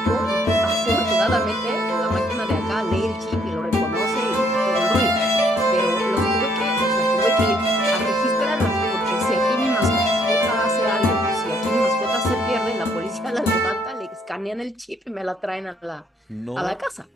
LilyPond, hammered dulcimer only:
\new Staff \with { instrumentName = "Hammered dulcimer" } { \time 6/8 \key a \minor \tempo 4. = 98 c''8 d''8 e''8 e''4 e''8 | c''8 b'8 a'8 c''8 c''8 b'8 | a'2~ a'8 r8 | g'8 a'8 b'8 c''8 d''8 e''8 |
f''8 e''8 d''8 c''4 a'8 | g'4 b'8 c''4 e''8 | f''8 e''8 d''8 c''4 b'8 | g'8 a'8 b'8 c''8 d''8 e''8 |
f''8 e''16. e''32 d''8 c''8 b'8 a'8 | g'8 a'8 b'8 c''4 e''8 | a'2 r4 | a'8 r2 r8 | }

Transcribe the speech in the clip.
y afortunadamente la máquina de acá lee el chip y lo reconoce y todo el rollo. Pero los tuve que, o sea, tuve que ir a registrarlas porque si aquí mi mascota hace algo o si aquí mi mascota se pierde, la policía la levanta, le escanean el chip y me la traen a la, a la casa.